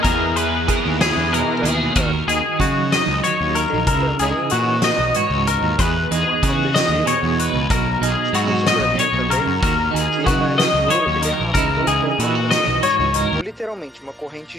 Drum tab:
HH |xxxxxx|xxxxxx|xxxxxx|xxxxxx|
SD |---o--|---o--|---o--|---o--|
BD |o-o---|o-o---|o-----|o-o---|

HH |xxxxxx|xxxxxx|xxxxxx|
SD |---o--|---o--|---o--|
BD |o-----|o-o---|o-----|